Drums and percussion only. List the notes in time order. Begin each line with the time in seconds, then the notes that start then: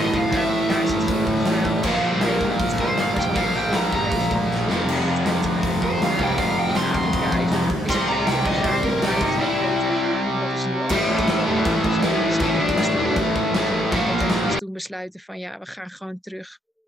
0.14 kick
0.32 kick, open hi-hat
0.70 snare, open hi-hat
0.89 kick
1.08 kick, open hi-hat
1.27 kick
1.45 snare, open hi-hat
1.65 kick
1.83 kick, crash
2.21 snare, open hi-hat
2.41 kick
2.60 kick, open hi-hat
2.78 kick
2.98 snare, open hi-hat
3.17 kick
3.36 kick, open hi-hat
3.73 snare, open hi-hat
3.92 kick
4.12 kick, open hi-hat
4.31 kick
4.51 snare
4.70 snare
4.88 crash
5.26 snare, open hi-hat
5.44 kick
5.63 kick, open hi-hat
5.82 kick
6.02 snare, open hi-hat
6.19 kick
6.38 kick, open hi-hat
6.75 snare, open hi-hat
6.95 kick
7.13 kick, open hi-hat
7.32 kick
7.52 snare, open hi-hat
7.70 kick
7.89 kick, crash
8.27 snare, open hi-hat
8.45 kick
8.64 kick, open hi-hat
8.83 kick
9.02 snare, open hi-hat
9.21 kick
10.89 kick, crash
11.19 kick
11.28 snare, crash
11.65 kick, crash
11.84 kick
12.03 snare, crash
12.40 kick, crash
12.69 kick
12.78 snare, crash
13.16 kick, crash
13.36 kick
13.54 snare, crash
13.92 kick, crash
14.21 kick
14.30 snare, crash